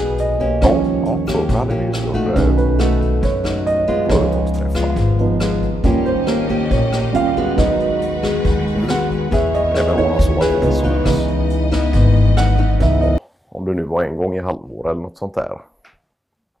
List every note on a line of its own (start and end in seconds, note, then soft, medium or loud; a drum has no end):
0.00 0.58 B1 medium
0.00 0.60 B2 soft
0.00 0.64 F#3 soft
0.00 0.64 G#3 soft
0.00 0.37 B3 medium
0.00 0.37 D#4 medium
0.00 0.64 D#4 soft
0.00 0.37 G#4 medium
0.00 0.64 G#4 medium
0.00 0.64 A4 medium
0.00 0.17 B4 soft
0.18 0.60 D#5 medium
0.18 closed hi-hat soft
0.40 1.24 A#3 medium
0.40 1.24 C#4 medium
0.40 1.24 G4 medium
0.40 kick soft
0.40 closed hi-hat soft
0.62 1.45 D#2 medium
0.62 1.47 D#3 soft
0.62 0.91 F3 soft
0.62 0.92 G3 soft
0.62 0.92 C#4 soft
0.62 1.04 C#5 medium
0.62 kick medium
0.62 cross-stick medium
0.62 closed hi-hat soft
0.84 closed hi-hat soft
1.05 closed hi-hat soft
1.27 1.67 A#3 medium
1.27 1.67 C#4 medium
1.27 1.68 G4 medium
1.27 kick soft
1.27 cross-stick medium
1.27 closed hi-hat soft
1.49 2.32 A#1 medium
1.49 2.34 A#2 medium
1.49 kick medium
1.49 closed hi-hat soft
1.70 2.10 A#3 medium
1.70 2.11 C#4 medium
1.70 2.11 G4 medium
1.70 closed hi-hat soft
1.93 cross-stick medium
1.93 closed hi-hat soft
2.14 2.78 A3 medium
2.14 2.78 D#4 medium
2.14 2.78 F#4 medium
2.14 kick soft
2.14 closed hi-hat soft
2.35 3.19 B1 medium
2.35 3.21 B2 soft
2.35 2.65 D#3 soft
2.35 2.65 A3 soft
2.35 2.65 C#4 soft
2.35 kick medium
2.35 closed hi-hat soft
2.58 2.79 B4 medium
2.58 closed hi-hat soft
2.79 3.22 A3 medium
2.79 3.22 D#4 medium
2.79 3.23 F#4 medium
2.79 3.20 A4 medium
2.79 cross-stick medium
2.79 closed hi-hat soft
3.01 kick soft
3.01 closed hi-hat soft
3.21 4.07 F#2 medium
3.21 4.06 F#2 medium
3.21 3.64 C#5 medium
3.21 kick medium
3.21 closed hi-hat soft
3.44 3.84 A3 medium
3.44 3.85 D#4 medium
3.44 3.85 F#4 medium
3.44 cross-stick medium
3.44 closed hi-hat soft
3.67 4.07 D#5 medium
3.67 closed hi-hat soft
3.88 4.71 G#3 medium
3.88 4.71 B3 medium
3.88 4.72 F4 medium
3.88 kick soft
3.88 closed hi-hat soft
4.06 4.93 C#2 medium
4.06 4.95 C#3 soft
4.06 5.18 F3 soft
4.06 5.18 B3 soft
4.06 5.18 D#4 soft
4.06 4.50 C#5 medium
4.06 kick medium
4.06 cross-stick medium
4.06 closed hi-hat soft
4.32 closed hi-hat soft
4.53 closed hi-hat soft
4.75 5.37 G#3 medium
4.75 5.37 B3 medium
4.75 5.37 F4 medium
4.75 kick soft
4.75 cross-stick medium
4.75 closed hi-hat soft
4.96 5.79 G#1 medium
4.96 5.81 G#2 medium
4.96 kick medium
4.96 closed hi-hat soft
5.19 5.39 F3 soft
5.19 5.38 B3 soft
5.19 5.39 D#4 soft
5.19 closed hi-hat soft
5.40 5.68 G#3 medium
5.40 5.69 B3 medium
5.40 5.69 F4 medium
5.40 cross-stick medium
5.40 closed hi-hat soft
5.62 kick soft
5.62 closed hi-hat soft
5.84 6.67 D#2 medium
5.84 6.69 D#3 soft
5.84 6.46 G3 soft
5.84 6.12 A#3 medium
5.84 7.12 C#4 medium
5.84 6.46 C#4 soft
5.84 6.12 C#4 medium
5.84 6.46 F4 soft
5.84 7.56 G4 medium
5.84 6.12 G4 medium
5.84 7.56 D#5 medium
5.84 kick medium
5.84 closed hi-hat soft
6.05 6.27 C5 medium
6.05 closed hi-hat soft
6.27 6.46 A#3 medium
6.27 6.46 C#4 medium
6.27 6.46 G4 medium
6.27 6.68 A#4 medium
6.27 cross-stick medium
6.27 closed hi-hat soft
6.49 6.89 A#3 medium
6.49 6.89 C#4 medium
6.49 6.90 G4 medium
6.49 kick soft
6.49 closed hi-hat soft
6.71 7.11 A#1 medium
6.71 7.13 A#2 soft
6.71 7.11 C#5 medium
6.71 kick medium
6.71 closed hi-hat soft
6.92 7.33 A#3 medium
6.92 7.33 C#4 medium
6.92 7.33 G4 medium
6.92 cross-stick medium
6.92 closed hi-hat soft
7.12 7.55 D#2 medium
7.12 7.42 G3 soft
7.12 7.57 C#4 medium
7.12 7.43 C#4 soft
7.12 7.43 F4 soft
7.12 7.55 F5 medium
7.12 closed hi-hat soft
7.36 8.20 G#3 medium
7.36 8.20 B3 medium
7.36 8.20 F#4 medium
7.36 kick soft
7.36 closed hi-hat soft
7.57 8.41 D#2 medium
7.57 8.43 D#3 medium
7.57 9.27 F#3 soft
7.57 9.30 G#3 medium
7.57 9.28 B3 soft
7.57 9.28 D#4 soft
7.57 9.30 F#4 medium
7.57 9.30 B4 medium
7.57 7.99 D#5 medium
7.57 kick medium
7.57 cross-stick medium
7.57 closed hi-hat soft
7.80 closed hi-hat soft
8.02 closed hi-hat soft
8.23 8.85 G#3 medium
8.23 8.85 B3 medium
8.23 8.85 F#4 medium
8.23 kick soft
8.23 cross-stick medium
8.23 closed hi-hat soft
8.44 9.28 D#2 medium
8.44 9.30 D#3 soft
8.44 kick medium
8.44 closed hi-hat soft
8.67 closed hi-hat soft
8.88 9.30 G#3 medium
8.88 9.30 B3 medium
8.88 9.31 F#4 medium
8.88 9.30 F#5 medium
8.88 cross-stick medium
8.88 closed hi-hat soft
9.10 kick soft
9.10 closed hi-hat soft
9.31 10.15 E2 medium
9.31 10.17 E3 medium
9.31 9.60 B3 medium
9.31 11.05 B3 medium
9.31 9.60 C#4 medium
9.31 9.60 G#4 medium
9.31 10.61 C#5 medium
9.31 9.54 E5 medium
9.31 kick medium
9.31 closed hi-hat soft
9.54 9.95 D#5 medium
9.54 closed hi-hat soft
9.75 10.37 B3 medium
9.75 10.37 C#4 medium
9.75 10.38 G#4 medium
9.75 cross-stick medium
9.75 closed hi-hat soft
9.97 10.26 E3 soft
9.97 10.26 B3 soft
9.97 10.27 D#4 soft
9.97 10.38 C#5 medium
9.97 kick soft
9.97 closed hi-hat soft
10.19 10.60 D#2 medium
10.19 kick medium
10.19 closed hi-hat soft
10.41 10.81 B3 medium
10.41 10.81 F4 medium
10.41 10.81 G#4 medium
10.41 11.02 B4 medium
10.41 cross-stick medium
10.41 closed hi-hat soft
10.62 11.03 C#2 medium
10.62 11.04 B3 soft
10.62 11.04 D#4 soft
10.62 11.06 F4 medium
10.62 11.06 C#5 medium
10.62 closed hi-hat soft
10.84 11.68 E3 medium
10.84 11.68 B3 medium
10.84 11.68 D#4 medium
10.84 kick soft
10.84 closed hi-hat soft
11.05 11.89 C#2 medium
11.05 11.91 C#3 medium
11.05 11.35 E3 soft
11.05 11.35 B3 soft
11.05 12.78 B3 medium
11.05 11.35 D#4 soft
11.05 12.78 D#5 medium
11.05 kick medium
11.05 cross-stick medium
11.05 closed hi-hat soft
11.28 closed hi-hat soft
11.50 closed hi-hat soft
11.72 12.33 E3 medium
11.72 12.34 B3 medium
11.72 12.34 D#4 medium
11.72 kick soft
11.72 cross-stick medium
11.72 closed hi-hat soft
11.93 12.76 G#1 medium
11.93 12.78 G#2 medium
11.93 kick medium
11.93 closed hi-hat soft
12.16 closed hi-hat soft
12.37 12.55 E3 medium
12.37 12.55 B3 medium
12.37 12.56 D#4 medium
12.37 12.78 F#5 medium
12.37 cross-stick medium
12.37 closed hi-hat soft
12.58 13.18 E3 medium
12.58 13.18 B3 medium
12.58 13.18 D#4 medium
12.58 kick soft
12.58 closed hi-hat soft
12.79 13.18 C#2 medium
12.79 13.18 C#3 soft
12.79 13.18 E3 soft
12.79 13.18 B3 medium
12.79 13.18 B3 soft
12.79 13.18 D#4 soft
12.79 13.18 D#5 medium
12.79 13.02 E5 medium
12.79 kick medium
12.79 closed hi-hat soft
13.01 13.18 D#5 medium
13.01 closed hi-hat soft